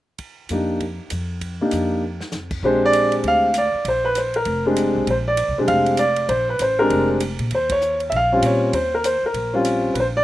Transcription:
0.18 kick soft
0.18 ride soft
0.49 0.98 F2 medium
0.49 0.81 A#3 soft
0.49 0.81 D4 soft
0.49 0.81 D#4 soft
0.49 0.81 G4 soft
0.49 hi-hat pedal soft
0.49 ride medium
0.80 kick soft
0.80 ride soft
1.10 1.59 F2 medium
1.10 hi-hat pedal medium
1.10 ride medium
1.41 kick soft
1.41 ride medium
1.61 2.01 A#3 medium
1.61 2.01 D4 soft
1.61 2.01 D#4 soft
1.61 2.01 G4 medium
1.71 2.20 F2 medium
1.71 hi-hat pedal soft
1.71 ride medium
2.20 snare medium
2.32 2.61 F2 medium
2.32 snare medium
2.32 hi-hat pedal medium
2.51 kick medium
2.51 crash medium
2.62 3.21 A#1 medium
2.62 3.48 G#3 medium
2.62 3.48 C4 medium
2.62 3.48 D4 medium
2.62 3.49 G4 medium
2.62 2.82 C5 medium
2.62 kick soft
2.85 3.12 D5 loud
2.93 hi-hat pedal soft
2.93 ride medium
3.12 ride soft
3.24 3.70 D2 medium
3.24 kick soft
3.24 ride soft
3.28 3.57 F5 loud
3.54 hi-hat pedal medium
3.54 ride medium
3.58 3.85 D5 medium
3.74 muted upright bass stroke soft
3.85 4.43 A#1 medium
3.85 4.06 C5 medium
3.85 kick soft
3.85 ride medium
4.05 4.17 B4 medium
4.15 4.34 C5 medium
4.15 hi-hat pedal medium
4.15 ride medium
4.34 4.64 A#4 medium
4.34 ride soft
4.45 4.92 F1 medium
4.45 kick soft
4.45 ride medium
4.66 5.05 G#3 medium
4.66 5.06 C4 medium
4.66 5.06 D4 medium
4.66 5.06 G4 medium
4.76 hi-hat pedal medium
4.76 ride medium
4.95 5.06 B1 medium
5.07 5.45 A#1 medium
5.07 5.15 C5 medium
5.07 kick soft
5.07 ride medium
5.28 5.55 D5 medium
5.37 hi-hat pedal medium
5.37 ride medium
5.48 5.57 C2 medium
5.58 5.68 B1 medium
5.58 5.97 G#3 medium
5.58 5.97 C4 medium
5.58 5.98 D4 medium
5.58 5.98 G4 medium
5.68 6.26 F1 medium
5.68 5.99 F5 loud
5.68 kick soft
5.68 ride medium
5.86 ride soft
5.97 6.30 D5 medium
5.97 hi-hat pedal medium
5.97 ride medium
6.16 ride soft
6.29 6.57 A#1 medium
6.29 6.46 C5 medium
6.29 kick soft
6.29 ride medium
6.49 6.61 B4 medium
6.59 6.88 A1 medium
6.59 6.78 C5 medium
6.59 hi-hat pedal medium
6.59 ride medium
6.79 7.19 G#3 medium
6.79 7.19 C4 medium
6.79 7.20 D4 medium
6.79 7.20 G4 medium
6.79 7.07 A#4 medium
6.90 7.36 F1 medium
6.90 kick soft
6.90 ride soft
7.20 hi-hat pedal medium
7.20 ride medium
7.39 7.50 A#2 medium
7.39 ride soft
7.51 8.09 D#2 medium
7.51 7.70 C5 medium
7.51 kick soft
7.51 ride medium
7.70 7.99 C#5 medium
7.70 kick medium
7.70 ride medium
7.81 hi-hat pedal medium
8.00 ride soft
8.10 8.41 A#1 medium
8.10 8.14 E5 medium
8.10 kick soft
8.10 ride medium
8.16 8.43 F5 loud
8.32 8.72 G3 medium
8.32 8.72 C4 medium
8.32 8.72 C#4 medium
8.32 8.72 F4 medium
8.42 8.71 A#2 medium
8.42 8.73 C#5 medium
8.42 hi-hat pedal medium
8.42 ride medium
8.73 9.19 D#2 medium
8.73 8.93 C5 medium
8.73 kick soft
8.73 ride medium
8.94 9.05 A#4 medium
9.04 9.22 C5 medium
9.04 hi-hat pedal medium
9.04 ride medium
9.23 9.53 A#4 medium
9.23 muted upright bass stroke soft
9.34 9.92 A#1 medium
9.34 kick soft
9.34 ride medium
9.53 9.93 G3 medium
9.53 9.93 C4 medium
9.53 9.94 C#4 medium
9.53 9.94 F4 medium
9.65 hi-hat pedal medium
9.65 ride medium
9.94 10.23 A#1 medium
9.94 9.96 B4 medium
9.94 kick soft
9.94 ride medium
10.00 10.05 C5 medium
10.17 10.23 D5 loud

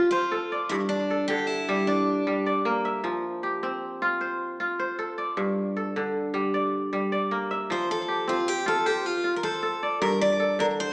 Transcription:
0.00 0.72 F3 medium
0.00 0.77 C4 medium
0.00 1.44 F4 medium
0.00 0.12 C5 medium
0.11 0.72 F4 medium
0.11 1.31 C5 medium
0.32 1.10 A4 medium
0.52 1.63 D5 medium
0.69 3.05 G2 medium
0.69 0.75 E4 medium
0.89 1.25 D4 medium
1.10 2.42 A4 medium
1.28 3.09 D3 medium
1.28 1.47 G4 medium
1.47 1.88 E4 medium
1.69 2.26 G3 medium
1.87 2.61 D4 medium
1.87 2.46 D5 medium
2.27 3.09 G3 medium
2.46 3.57 D5 medium
2.65 4.58 A#3 medium
2.85 3.88 E5 medium
3.04 5.38 F3 medium
3.43 4.84 G4 medium
3.63 5.43 C4 medium
4.02 4.60 F4 medium
4.21 4.79 C5 medium
4.60 6.11 F4 medium
4.79 5.98 C5 medium
4.99 5.76 A4 medium
5.18 6.29 D5 medium
5.37 7.71 G2 medium
5.77 7.08 A4 medium
5.96 7.74 D3 medium
6.34 6.92 G3 medium
6.54 7.12 D5 medium
6.93 7.74 G3 medium
7.12 8.23 D5 medium
7.31 9.24 A#3 medium
7.51 8.54 E5 medium
7.70 10.04 F3 medium
7.70 7.90 C5 medium
7.91 8.29 A4 medium
8.08 9.50 G4 medium
8.28 10.08 C4 medium
8.28 8.48 F4 medium
8.48 8.67 G4 medium
8.66 9.24 F4 medium
8.66 8.86 A4 medium
8.86 9.06 G4 medium
8.86 9.44 C5 medium
9.06 9.36 F4 medium
9.24 10.75 F4 medium
9.36 9.43 A#4 medium
9.43 10.01 A4 medium
9.43 10.63 C5 medium
9.63 10.39 A4 medium
9.83 10.93 D5 medium
10.02 10.93 G2 medium
10.02 10.21 A#4 medium
10.21 10.60 D5 medium
10.40 10.93 A4 medium
10.59 10.93 D3 medium
10.59 10.65 A#4 medium
10.80 10.93 C5 medium

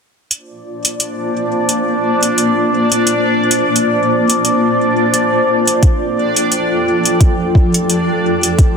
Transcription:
0.31 5.79 A#3 medium
0.31 8.77 D4 medium
0.31 8.77 F4 medium
0.31 5.79 C5 medium
0.31 8.77 D5 medium
0.31 5.79 D5 medium
0.31 closed hi-hat medium
0.85 closed hi-hat medium
1.00 closed hi-hat soft
1.69 closed hi-hat medium
2.23 closed hi-hat medium
2.38 closed hi-hat medium
2.92 closed hi-hat medium
3.07 closed hi-hat soft
3.51 closed hi-hat medium
3.76 closed hi-hat soft
4.30 closed hi-hat medium
4.45 closed hi-hat medium
5.14 closed hi-hat medium
5.67 closed hi-hat medium
5.82 8.77 F3 medium
5.82 8.77 A4 medium
5.82 8.77 G5 medium
5.82 kick medium
5.82 closed hi-hat medium
6.36 closed hi-hat medium
6.52 closed hi-hat medium
7.05 closed hi-hat medium
7.21 kick medium
7.21 closed hi-hat medium
7.55 kick medium
7.74 closed hi-hat medium
7.90 closed hi-hat medium
8.43 closed hi-hat medium
8.59 kick medium
8.59 closed hi-hat soft

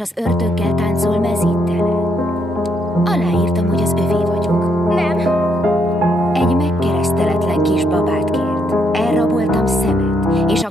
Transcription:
0.26 3.29 F2 soft
0.64 2.14 C3 soft
1.02 1.77 G#3 soft
1.41 2.91 F3 soft
1.79 2.54 G#3 soft
2.18 3.30 C4 soft
2.56 3.30 G#3 soft
2.95 3.32 F3 soft
3.33 6.37 F2 soft
3.72 5.21 C3 soft
4.10 4.85 G#3 soft
4.49 5.98 F3 soft
4.86 5.62 G#3 soft
5.25 6.37 C4 soft
5.25 5.61 D#5 soft
5.63 6.38 G#3 soft
5.63 5.99 F5 soft
6.01 6.39 F3 soft
6.01 6.37 G#5 soft
6.40 9.44 F2 soft
6.79 8.29 C3 soft
7.18 7.92 G#3 soft
7.56 9.06 D#3 soft
7.94 8.70 G#3 soft
8.34 9.45 C4 soft
8.72 9.46 G#3 soft
9.10 9.47 D#3 soft
9.49 10.63 C2 soft
9.87 10.63 G2 soft
10.25 10.63 E3 soft

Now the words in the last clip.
az ördöggel táncol mezítele. Aláírtam, hogy az övé vagyok. Nem. Egy megkereszteletlen kis babát kért. Elraboltam szemet, és a